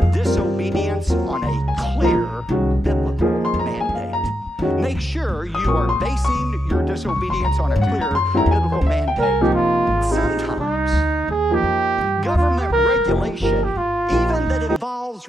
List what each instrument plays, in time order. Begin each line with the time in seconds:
Already playing: upright piano F5
0.02 upright bass F2
0.25 upright piano G3 C4 F4 A#4
0.37 upright bass G2
0.72 upright bass F2, upright piano D#3 G#3 D4 G4
1.07 upright bass D#2, upright piano F#3 C4 F4 A#4
1.30 upright piano C6, muted upright bass stroke
1.43 upright bass C#2
1.47 upright piano A#5
1.68 upright piano G#5
1.78 upright bass C2
1.83 upright piano F5
2.01 upright piano F3 A#3 D#4 F4 A#5
2.13 upright bass A#1
2.49 upright bass C2, upright piano D#3 G#3 C#4 F#4
2.84 upright bass C#2, upright piano D#3 G#3 C#4 F#4
3.19 upright bass D#2, upright piano F3 A#3 D#4 G#4
3.45 upright piano C6
3.54 upright bass F2
3.59 upright piano A#5
3.77 upright piano G#5, muted upright bass stroke
3.89 upright bass F#2
3.95 upright piano F5
4.13 upright piano A#5
4.24 upright bass G#2
4.47 muted upright bass stroke
4.59 upright bass F2, upright piano D#3 G#3 C#4
4.63 upright piano F#4
4.95 upright bass C#2
5.29 upright bass G#1
5.55 upright piano D#6
5.64 upright bass A#1, upright piano F#3 C4 F4 A#4
5.69 upright piano C#6
5.89 upright piano C6
6.00 upright bass C2
6.05 upright piano G#5
6.25 upright piano C#6
6.35 upright bass C#2
6.70 upright bass D#2, upright piano D#3 G#3 C#4 F#4
7.04 upright bass C2
7.09 upright piano C#6
7.16 upright bass G#1
7.29 upright bass F#1, upright piano C6
7.40 upright bass C#2
7.45 upright piano A#5
7.67 upright piano C#5
7.76 upright bass G#2
7.81 upright piano F#5
7.87 upright bass F#2
7.99 upright bass D#2, upright piano A#5
8.11 upright bass F#2
8.15 upright piano C6
8.34 upright piano D3 G3 C4 E4 A#5
8.46 upright bass E2
8.51 upright piano G#5
8.72 upright piano C5
8.81 upright bass D2
8.87 upright piano E5
9.08 upright piano G5
9.16 upright bass C2, trumpet A#4
9.23 upright piano G#5
9.41 upright piano C3 F3 A#3 D#4, trumpet G4
9.52 upright bass F1, trumpet F4
9.87 upright bass G#1
10.10 upright piano C4 F4 G4 G#4, trumpet D#4
10.23 upright bass A#1
10.48 trumpet D#4
10.58 upright bass C2, trumpet D#4
10.93 upright bass D2
11.28 upright bass D#2, trumpet G#4
11.51 upright piano F3 A#3 D#4 G4, trumpet G4
11.63 upright bass F2
11.98 upright bass G2
12.25 trumpet F4
12.34 upright bass D#2, trumpet F4
12.59 trumpet G4
12.70 upright bass C2, trumpet A#4
12.82 upright bass G#1
12.94 upright bass F1
13.06 upright bass F1, upright piano F3 A#3 D#4 G4
13.28 muted upright bass stroke
13.40 upright bass G1, upright piano F3 A#3 D#4 G4, trumpet A#4
13.64 trumpet G4
13.76 upright bass G#1, trumpet F4
14.11 upright bass A#1, upright piano F3 A#3 D#4 G4
14.33 trumpet D#4
14.46 upright bass D2
14.69 upright piano F3 A#3 D#4 G4, trumpet D#4